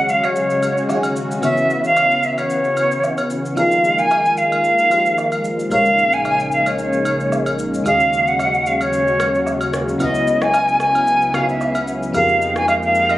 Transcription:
Already playing: analog synth pad C#3 F#3 G#3 C#4 F#4, fm electric piano D#3 C#4 F#4 G#4 D#5, flute F#5
0.09 flute F5, shaker
0.24 flute C#5, high agogo, shaker
0.36 shaker
0.50 shaker
0.63 high agogo, shaker
0.77 shaker
0.88 fm electric piano D#3 C#4 F#4 G#4 F#5, low woodblock, shaker
0.97 fm electric piano G#5
1.03 high agogo, shaker
1.16 shaker
1.31 shaker
1.41 fm electric piano C#3 E3 B3 F#4 C#5, analog synth pad E3 B3, flute E5, high agogo, shaker
1.57 shaker
1.70 shaker
1.84 flute F5, shaker
1.97 high agogo, low woodblock, shaker
2.11 shaker
2.23 flute E5, shaker
2.38 flute C#5, high agogo, shaker
2.50 shaker
2.64 shaker
2.77 high agogo, shaker
2.92 shaker
3.04 low woodblock, shaker
3.18 high agogo, shaker
3.30 shaker
3.45 shaker
3.55 analog synth pad D#3 G#3 A#3 F4 A#4, fm electric piano F3 D#4 F4 G#4 A#4, flute F5, high agogo, shaker
3.72 shaker
3.84 shaker
3.98 flute G#5, shaker
4.11 high agogo, low woodblock, shaker
4.25 shaker
4.37 flute F5, shaker
4.52 high agogo, shaker
4.64 shaker
4.79 shaker
4.90 fm electric piano F3 D#4 G4 G#4 C5, high agogo, shaker
5.06 shaker
5.18 low woodblock, shaker
5.32 high agogo, shaker
5.44 shaker
5.60 shaker
5.69 sub bass A#1, fm electric piano A#2 G#3 D#4 A#4 C#5, analog synth pad C#3 C#4 D#4, flute F5, high agogo, shaker
5.86 shaker
5.99 shaker
6.13 flute G#5, shaker
6.25 high agogo, low woodblock, shaker
6.40 shaker
6.52 flute F5, shaker
6.66 flute C#5, high agogo, shaker
6.79 shaker
6.93 shaker
7.05 high agogo, shaker
7.20 shaker
7.32 low woodblock, shaker
7.46 high agogo, shaker
7.59 shaker
7.74 shaker
7.84 sub bass D#2, analog synth pad C#3 F#3 F#4, fm electric piano D#3 C#4 F#4 G#4 D#5, flute F5, high agogo, shaker
8.00 shaker
8.13 shaker
8.27 flute F#5, shaker
8.39 high agogo, low woodblock, shaker
8.54 shaker
8.66 flute F5, shaker
8.81 flute C#5, high agogo, shaker
8.93 shaker
9.07 shaker
9.20 cross-stick, high agogo, shaker
9.35 shaker
9.47 low woodblock, shaker
9.61 high agogo, shaker
9.74 cross-stick, shaker
9.89 shaker
9.98 sub bass C#2, fm electric piano C#3 B3 E4 F#4 D#5, analog synth pad B3 E4, flute D#5, high agogo, shaker
10.15 shaker
10.27 shaker
10.42 flute G#5, cross-stick, shaker
10.54 high agogo, low woodblock, shaker
10.68 shaker
10.80 flute G#5, cross-stick, shaker
10.95 high agogo, shaker
11.07 shaker
11.22 shaker
11.33 fm electric piano C#3 B3 D#4 F#4 F#5, flute F5, cross-stick, high agogo, shaker
11.40 fm electric piano E4
11.49 flute E5, shaker
11.61 low woodblock, shaker
11.75 high agogo, shaker
11.88 shaker
12.03 shaker
12.12 sub bass F2, fm electric piano F3 D#4 G4 G#4 A#4, analog synth pad F3 G#3 A#3 D#4 G5, flute F5, high agogo, shaker
12.29 shaker
12.42 shaker
12.56 flute G#5, cross-stick, shaker
12.68 flute F5, high agogo, low woodblock, shaker
12.83 flute F5, shaker
12.95 shaker
13.09 flute D#5, high agogo, shaker

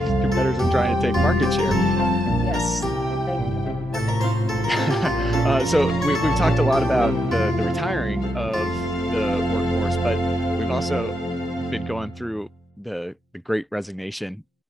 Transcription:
Already playing: harp F2 A3 C4 F4, french horn section C4 A4, harpsichord F4, violin section F5
0.04 cello section C2, double bass section C2, harp C5
0.20 harp A4
0.32 viola section F3 C5, harp F4, harpsichord A4, violin section A5
0.48 harp C4
0.59 double bass section E1, cello section E2, harp E2, harpsichord G4, french horn section G4, violin section G5
0.76 harp G3
0.88 viola section C4 C5, harp C4, violin section G5
1.03 harp C5
1.14 double bass section E1, cello section E2, harpsichord F4, harp G4, violin section F5
1.30 harp C5
1.43 viola section C4 C5, harp C4, harpsichord G4, violin section G5
1.58 harp G3, harpsichord A#4, violin section A#5
1.70 double bass section F1, cello section F2, harp F2, french horn section C4 F4, harpsichord A4, violin section A5
1.84 harp F3
1.98 harp C4, viola section C4 C5, violin section F5
2.13 harp C5
2.26 double bass section A#1, cello section A#2, harp A#2, french horn section A#3 D4
2.41 harp F3
2.54 harp D4, viola section D4 A#4, harpsichord A#4, violin section F5 A#5
2.69 harp A#4
2.81 double bass section C2, cello section C3, harp C3, french horn section C4 E4, harpsichord G4, violin section G5
2.96 harp C4
3.11 viola section C4 G4, harp E4, violin section E5
3.25 harp G4
3.38 double bass section G1, cello section A#2, harp E5
3.53 harp C5
3.66 cello section C3, viola section C4 G4, harp G4, violin section E5
3.80 harp E4
3.94 double bass section A1, cello section A2, harp A2, french horn section C4 F4, harpsichord A4, violin section A5, triangle
4.07 harp C4, harpsichord A#4, violin section A#5
4.20 viola section C4 F4, harp F4, harpsichord C5, violin section F5 C6
4.36 harp C4
4.49 double bass section A1, cello section A2, harpsichord A4, harp F5, violin section A5
4.63 harpsichord A#4, harp C5, violin section A#5
4.76 viola section C4 F4, harp F4, harpsichord A4, violin section F5 A5
4.91 harp C4, harpsichord G4, violin section G5
5.05 double bass section A#1, cello section A#2, harp A#2, french horn section C#4, harpsichord F4, violin section F5
5.19 harp C#4
5.32 viola section C#4 F4, harp F4, harpsichord A4, violin section F5 A5
5.47 harp C#4
5.59 double bass section F1, cello section F2, harpsichord A#4, harp F5, violin section A#5
5.75 harp C#5
5.87 viola section C#4 F4, harp F4, violin section F5
6.00 harp C#4, harpsichord C#5, violin section C#6
6.14 double bass section A#1, cello section A#2, harp A#2, french horn section F4, harpsichord A4, violin section A5
6.31 harp C#4
6.43 viola section C#4 G4, harp F4, violin section F5
6.60 harp G4
6.72 double bass section C2, cello section C3, harp C3, french horn section A#3 E4, harpsichord G4, violin section G5
6.88 harp C4
7.00 viola section C4 A#4, harp E4, violin section E5
7.17 harp A#4
7.29 double bass section F1, cello section F2, harp F3, french horn section A3 F4, harpsichord F4, violin section F5
7.47 harp F4
7.61 viola section C4 A4, harp A4, violin section F5
7.77 harp C5
7.91 cello section C2, double bass section C2, harp A5
8.08 harp F5
8.22 viola section C4 A4, harp C5, violin section F5
8.39 harp A4
8.54 double bass section F1, cello section F2, harp F3, french horn section A3 F4, viola section C4 A4, harpsichord F4, violin section F5
8.63 harp C4
8.70 harp F4
8.77 harp A4
8.84 harp F5

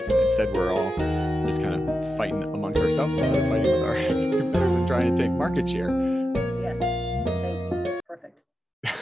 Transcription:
0.07 upright bass A#1, nylon-string guitar A#3, twelve-string acoustic guitar C5
0.55 nylon-string guitar F4, twelve-string acoustic guitar A#4
0.76 twelve-string acoustic guitar G#4
0.97 upright bass D#2, nylon-string guitar D#3, twelve-string acoustic guitar F#4
1.44 nylon-string guitar A#3
1.86 upright bass A#1, nylon-string guitar D#4
2.31 nylon-string guitar A#3
2.75 upright bass D#2, nylon-string guitar D#3, twelve-string acoustic guitar A#4
3.18 nylon-string guitar C3, twelve-string acoustic guitar C#5
3.23 twelve-string acoustic guitar D#5
3.34 twelve-string acoustic guitar C#5
3.64 upright bass E2, nylon-string guitar F#4, twelve-string acoustic guitar C5
4.09 nylon-string guitar C4, twelve-string acoustic guitar A#4
4.32 twelve-string acoustic guitar G#4
4.54 upright bass F2, nylon-string guitar F3, twelve-string acoustic guitar F4
4.98 nylon-string guitar C4
5.43 upright bass C2, nylon-string guitar F3
5.88 nylon-string guitar C4
6.35 upright bass A#1, nylon-string guitar A#3, twelve-string acoustic guitar C#5
6.80 nylon-string guitar F4, twelve-string acoustic guitar F5
7.24 upright bass F2, nylon-string guitar A#3, twelve-string acoustic guitar D#5
7.71 nylon-string guitar F4
7.85 twelve-string acoustic guitar C#5

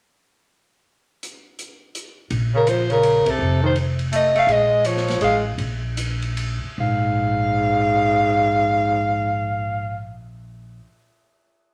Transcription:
1.23 closed hi-hat
1.59 closed hi-hat
1.95 closed hi-hat
2.30 upright bass A#1, ride
2.54 tenor saxophone C#3, soprano saxophone A#4
2.67 tenor saxophone F3, soprano saxophone C5, hi-hat pedal, ride
2.89 tenor saxophone C#3, soprano saxophone A#4, ride
3.03 ride
3.26 tenor saxophone C3, soprano saxophone A4, muted upright bass stroke, kick, ride
3.39 upright bass F1
3.63 tenor saxophone D#3, soprano saxophone C5
3.76 ride
3.99 ride
4.12 tenor saxophone A3, soprano saxophone D#5, hi-hat pedal, ride
4.35 tenor saxophone A3, soprano saxophone F5, ride
4.47 upright bass A#1, tenor saxophone G#3, ride
4.52 soprano saxophone D#5
4.84 tenor saxophone F3, soprano saxophone C#5, hi-hat pedal, ride
4.97 snare
5.08 snare, ride
5.21 upright bass A1, tenor saxophone G#3, soprano saxophone F5, ride
5.58 upright bass A#1, ride
5.97 hi-hat pedal, ride
6.22 ride
6.37 ride
6.64 muted upright bass stroke
6.78 upright bass A#1, tenor saxophone G#2, soprano saxophone F5

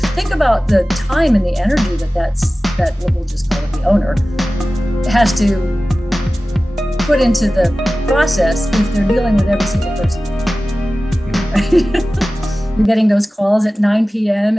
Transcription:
Already playing: sub bass F1
0.03 snare
0.25 cross-stick, shaker
0.69 kick, shaker
0.90 snare
1.12 cross-stick, shaker
1.27 shaker
1.56 shaker
1.70 shaker
1.77 snare
1.99 shaker
2.42 kick, cross-stick, shaker
2.64 snare
2.79 kick
2.86 shaker
3.00 shaker
3.07 analog synth pad D#3, kick
3.22 analog synth pad G#3
3.30 shaker
3.44 shaker
3.49 analog synth pad C4, snare
3.73 analog synth pad F4, cross-stick, shaker
3.88 analog synth pad C5
4.17 kick, shaker
4.39 snare
4.60 cross-stick, shaker
4.75 shaker
5.04 shaker
5.19 shaker
5.26 snare
5.40 shaker
5.47 shaker
5.90 kick, cross-stick, shaker
6.12 snare
6.27 kick
6.34 shaker
6.49 shaker
6.56 sub bass D#1, kick
6.67 analog synth pad A#3 D#5
6.78 synth pluck D#5, shaker
6.92 shaker
6.98 analog synth pad C#4, snare
7.14 synth pluck C5
7.21 cross-stick, shaker
7.30 analog synth pad G4
7.64 kick, shaker
7.79 synth pluck D#5
7.86 snare
8.08 synth pluck A#4, cross-stick, shaker
8.23 shaker
8.51 shaker
8.66 shaker
8.73 snare
8.95 shaker
9.10 synth pluck A#4
9.38 kick, cross-stick, shaker
9.53 synth pluck D#5
9.60 snare
9.75 kick
9.82 synth pluck F5, shaker
9.96 shaker
10.04 kick
10.16 analog synth pad C4
10.25 shaker
10.39 shaker
10.47 snare
10.69 shaker
11.12 kick, shaker
11.34 snare
11.56 cross-stick, shaker
11.70 shaker
11.99 shaker
12.14 kick, shaker
12.21 snare
12.35 shaker
12.43 cross-stick, shaker

